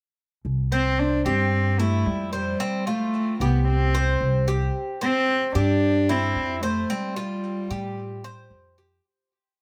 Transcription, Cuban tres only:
0.72 1.24 C5 medium
1.26 1.78 G4 medium
1.79 2.31 E4 medium
2.33 2.59 C5 medium
2.60 2.86 C4 medium
2.87 3.39 F4 medium
3.41 3.93 G4 medium
3.95 4.46 C5 medium
4.48 5.00 G4 medium
5.01 5.54 C5 medium
5.55 6.07 G4 medium
6.09 6.61 E4 medium
6.63 6.89 C5 medium
6.90 7.16 C4 medium
7.16 7.69 F4 medium
7.71 8.23 G4 medium
8.24 8.76 C5 medium
8.78 9.04 G4 medium

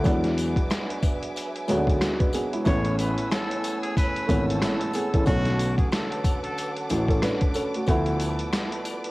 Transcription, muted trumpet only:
2.66 2.96 C#5 medium
2.99 3.28 B4 medium
3.31 3.80 A4 medium
3.82 3.95 G#4 medium
3.97 4.45 B4 loud
4.48 5.23 A4 medium
5.26 5.75 F#4 loud
5.78 5.91 G#4 medium
5.92 6.40 A4 medium
6.43 6.73 A4 medium

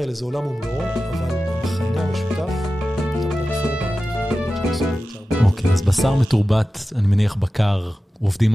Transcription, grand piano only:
0.79 1.07 A3 medium
0.79 1.07 A4 medium
0.79 1.07 C#5 medium
1.12 1.40 E3 medium
1.12 1.40 E4 medium
1.12 1.41 E5 medium
1.47 1.74 A3 medium
1.47 1.74 A4 medium
1.47 1.75 C#5 medium
1.80 1.94 A3 medium
1.80 1.94 A4 medium
1.80 1.94 C#5 medium
1.97 2.11 F#3 medium
1.97 2.11 F#4 medium
1.97 2.11 F#5 medium
2.13 2.41 A3 medium
2.13 2.41 A4 medium
2.13 2.41 C#5 medium
2.48 2.75 F#3 medium
2.48 2.75 F#4 medium
2.48 2.75 F#5 medium
2.81 3.08 A3 medium
2.81 3.08 A4 medium
2.81 3.09 C#5 medium
3.14 3.41 F3 medium
3.14 3.41 F4 medium
3.14 3.42 F5 medium
3.48 3.75 A3 medium
3.48 3.75 A4 medium
3.48 3.76 D5 medium
3.81 4.09 F3 medium
3.81 4.09 F4 medium
3.81 4.09 F5 medium
4.14 4.42 A3 medium
4.14 4.42 A4 medium
4.14 4.42 D5 medium
4.47 4.61 G#3 medium
4.47 4.62 G#4 medium
4.47 4.62 B4 medium
4.63 4.75 F#4 medium
4.63 4.75 G#4 medium
4.63 4.75 B4 medium
4.81 4.92 F#4 medium
4.81 4.92 G#4 medium
4.81 4.92 B4 medium
5.31 5.42 F#4 medium
5.31 5.42 G#4 medium
5.31 5.42 B4 medium
5.65 5.76 F#4 medium
5.65 5.76 G#4 medium
5.65 5.76 B4 medium
5.98 6.14 A3 medium
5.98 6.14 E4 medium
5.98 6.14 A4 medium
5.98 6.14 C#5 medium
5.98 6.14 E5 medium
5.98 6.14 A5 medium

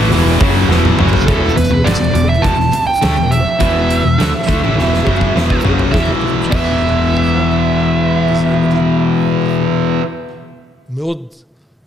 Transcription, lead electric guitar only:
1.27 1.57 A4 medium
1.57 1.87 B4 medium
1.84 2.29 D5 loud
2.29 2.44 E5 medium
2.42 2.83 A5 medium
2.87 3.32 G5 medium
3.31 5.60 E5 medium
5.92 6.09 E5 medium
6.51 9.03 E5 medium

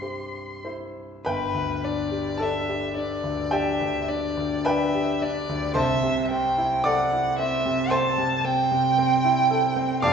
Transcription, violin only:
0.00 0.66 C6 medium
1.27 1.86 B4 medium
1.84 2.43 D5 medium
2.41 2.96 E5 medium
2.97 3.53 D5 medium
3.51 4.09 E5 medium
4.08 4.66 D5 medium
4.64 5.23 E5 medium
5.22 5.76 D5 medium
5.76 6.29 E5 medium
6.30 6.85 G5 medium
6.84 7.38 F#5 medium
7.38 7.93 E5 medium
7.91 8.45 A5 medium
8.44 10.02 G5 medium
10.02 10.13 F5 medium

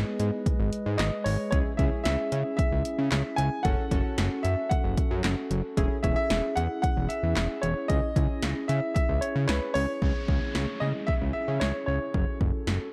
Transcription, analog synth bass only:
0.20 0.31 G#2 loud
0.60 0.71 G#1 medium
0.86 0.97 G#2 loud
0.99 1.11 G#1 loud
1.26 1.37 G#1 loud
1.52 1.64 C#2 loud
1.79 1.90 C#2 loud
2.06 2.17 C#2 loud
2.32 2.43 C#3 loud
2.72 2.83 C#2 medium
2.98 3.10 C#3 loud
3.12 3.23 C#2 loud
3.38 3.50 C#2 loud
3.65 3.76 F#1 loud
3.91 4.03 F#1 loud
4.18 4.29 F#1 loud
4.45 4.56 F#2 loud
4.84 4.96 F#1 loud
5.11 5.22 F#2 loud
5.24 5.35 F#1 loud
5.51 5.62 F#1 loud
5.77 5.89 E1 loud
6.04 6.15 E1 loud
6.30 6.42 E1 loud
6.57 6.68 E2 loud
6.97 7.08 E1 loud
7.23 7.34 E2 loud
7.36 7.48 E1 loud
7.63 7.74 E1 loud
7.90 8.01 C#2 loud
8.16 8.27 C#2 loud
8.43 8.54 C#2 loud
8.69 8.81 C#3 loud
9.09 9.20 C#2 medium
9.36 9.47 C#3 loud
9.49 9.60 C#2 loud
9.75 9.87 C#2 loud
10.02 10.13 C#2 loud
10.28 10.40 C#2 loud
10.55 10.66 C#2 loud
10.82 10.93 C#3 medium
11.21 11.33 C#2 medium
11.48 11.59 C#3 medium
11.61 11.73 C#2 loud
11.88 11.99 C#2 loud
12.14 12.26 F#1 loud
12.41 12.52 F#1 medium
12.67 12.79 F#1 loud

